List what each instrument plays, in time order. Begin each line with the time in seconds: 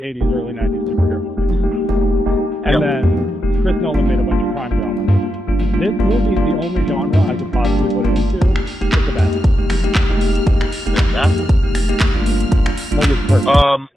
0.21 analog synth bass F1, tine electric piano G#3 A#3 D#4 G4, closed hi-hat
0.47 open hi-hat
0.60 analog synth bass F1, tine electric piano G#3 A#3 D#4 G4, closed hi-hat
0.72 closed hi-hat
0.86 high conga
0.98 analog synth bass F2, tine electric piano G#3 A#3 D#4 G4, open hi-hat
1.12 closed hi-hat
1.24 closed hi-hat
1.37 analog synth bass F1, tine electric piano G#3 A#3 D#4 G4
1.49 open hi-hat, high conga, low conga
1.63 tine electric piano G#3 A#3 D#4 G4, closed hi-hat
1.75 closed hi-hat
1.89 analog synth bass F1, tine electric piano G#3 A#3 D#4 G4, high conga
2.01 open hi-hat
2.15 closed hi-hat
2.26 analog synth bass F1, tine electric piano G#3 A#3 D#4 G4, closed hi-hat
2.52 open hi-hat
2.66 analog synth bass F1, tine electric piano G#3 A#3 D#4 G4, closed hi-hat
2.77 closed hi-hat, low conga
2.92 high conga
3.03 analog synth bass F2, tine electric piano G#3 A#3 D#4 G4, open hi-hat, low conga
3.17 closed hi-hat, low conga
3.29 closed hi-hat
3.43 analog synth bass F1, tine electric piano G#3 A#3 D#4 G4
3.54 open hi-hat, high conga
3.68 tine electric piano G#3 A#3 D#4 G4, closed hi-hat
3.80 closed hi-hat
3.94 analog synth bass G1, tine electric piano G3 A#3 D4 F4, high conga
4.06 open hi-hat
4.20 closed hi-hat
4.31 analog synth bass G1, tine electric piano G3 A#3 D4 F4, closed hi-hat
4.57 open hi-hat
4.71 analog synth bass G1, tine electric piano G3 A#3 D4 F4, closed hi-hat
4.83 closed hi-hat
4.97 high conga
5.08 analog synth bass G2, tine electric piano G3 A#3 D4 F4, open hi-hat
5.22 closed hi-hat
5.34 closed hi-hat
5.48 analog synth bass G1, tine electric piano G3 A#3 D4 F4
5.59 open hi-hat, high conga, low conga
5.73 tine electric piano G3 A#3 D4 F4, closed hi-hat
5.85 closed hi-hat
5.99 analog synth bass G1, tine electric piano G3 A#3 D4 F4, high conga
6.11 open hi-hat
6.25 closed hi-hat
6.36 analog synth bass G1, tine electric piano G3 A#3 D4 F4, closed hi-hat
6.51 closed hi-hat
6.62 open hi-hat
6.76 analog synth bass G1, tine electric piano G3 A#3 D4 F4, closed hi-hat
6.87 closed hi-hat, low conga
7.02 high conga
7.13 analog synth bass G2, tine electric piano G3 A#3 D4 F4, open hi-hat, low conga
7.27 closed hi-hat, low conga
7.39 closed hi-hat
7.53 analog synth bass G1, tine electric piano G3 A#3 D4 F4, closed hi-hat
7.64 tine electric piano G3 A#3 D4 G4, open hi-hat, high conga
7.79 closed hi-hat
7.90 closed hi-hat
8.04 analog synth bass G1, tine electric piano G3 A#3 D4 F4, closed hi-hat, high conga
8.16 open hi-hat
8.30 closed hi-hat
8.41 analog synth bass F1, tine electric piano G#3 A#3 D#4 G4, violin section F6, kick, closed hi-hat
8.56 finger snap
8.67 open hi-hat
8.81 analog synth bass F1, tine electric piano G#3 A#3 D#4 G4, closed hi-hat
8.92 kick, clap, closed hi-hat
9.07 high conga
9.18 analog synth bass F2, tine electric piano G#3 A#3 D#4 G4, open hi-hat
9.33 closed hi-hat
9.44 kick, closed hi-hat
9.58 analog synth bass F1, tine electric piano G#3 A#3 D#4 G4
9.69 finger snap, open hi-hat, high conga, low conga
9.84 tine electric piano G#3 A#3 D#4 G4, closed hi-hat
9.95 kick, clap, closed hi-hat
10.09 analog synth bass F1, tine electric piano G#3 A#3 D#4 G4, high conga
10.21 open hi-hat
10.35 closed hi-hat
10.46 analog synth bass F1, tine electric piano G#3 A#3 D#4 G4, kick, closed hi-hat
10.61 finger snap
10.72 open hi-hat
10.86 analog synth bass F1, tine electric piano G#3 A#3 D#4 G4, closed hi-hat
10.98 kick, clap, closed hi-hat, low conga
11.13 high conga
11.23 analog synth bass F2, tine electric piano G#3 A#3 D#4 G4, open hi-hat, low conga
11.38 closed hi-hat, low conga
11.49 kick, closed hi-hat
11.63 analog synth bass F1, tine electric piano G#3 A#3 D#4 G4
11.75 finger snap, open hi-hat, high conga
11.89 tine electric piano G#3 A#3 D#4 G4, closed hi-hat
12.00 kick, clap, closed hi-hat
12.14 analog synth bass G1, tine electric piano G3 A#3 D4 F4, high conga
12.26 open hi-hat
12.40 closed hi-hat
12.51 analog synth bass G1, tine electric piano G3 A#3 D4 F4, kick, closed hi-hat
12.66 finger snap
12.77 open hi-hat
12.91 analog synth bass G1, tine electric piano G3 A#3 D4 F4, closed hi-hat
13.03 kick, clap, closed hi-hat
13.17 high conga
13.28 analog synth bass G2, tine electric piano G3 A#3 D4 F4, open hi-hat
13.43 closed hi-hat
13.54 kick, closed hi-hat